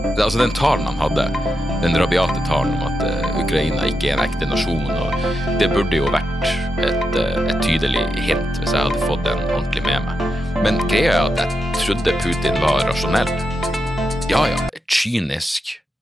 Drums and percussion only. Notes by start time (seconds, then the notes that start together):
0.28 open hi-hat
0.40 high woodblock
0.75 open hi-hat
1.22 open hi-hat
1.34 high woodblock
1.69 open hi-hat
2.17 open hi-hat
2.29 high woodblock
2.64 open hi-hat
3.11 open hi-hat
3.23 high woodblock
3.58 open hi-hat
4.06 open hi-hat
4.18 high woodblock
4.53 open hi-hat
5.00 open hi-hat
5.12 high woodblock
5.47 open hi-hat
5.95 open hi-hat
6.07 high woodblock
6.42 open hi-hat
6.89 open hi-hat
7.01 high woodblock
7.36 open hi-hat
7.84 open hi-hat
7.96 high woodblock
8.31 open hi-hat
8.78 open hi-hat
8.90 high woodblock
9.25 open hi-hat
9.73 open hi-hat
9.85 high woodblock
10.20 open hi-hat
10.67 open hi-hat
10.79 open hi-hat, high woodblock
11.14 open hi-hat
11.38 maracas
11.50 maracas
11.61 open hi-hat
11.74 high woodblock, maracas
11.85 maracas
11.98 maracas
12.09 open hi-hat
12.22 maracas
12.32 maracas
12.44 maracas
12.56 open hi-hat
12.68 high woodblock, maracas
12.80 maracas
12.92 maracas
13.03 open hi-hat
13.16 maracas
13.27 maracas
13.39 maracas
13.50 open hi-hat
13.63 high woodblock, maracas
13.74 maracas
13.87 maracas
13.98 open hi-hat
14.11 maracas
14.22 maracas
14.34 maracas
14.45 open hi-hat
14.57 high woodblock, maracas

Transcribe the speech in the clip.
altså Den talen han hadde, den rabiate talen om at uh, Ukraina ikke er en ekte nasjon, og det burde jo vært et, et tydelig hint hvis jeg hadde fått den ordentlig med meg. Men greia er at jeg trodde Putin var rasjonell. Ja ja, et kynisk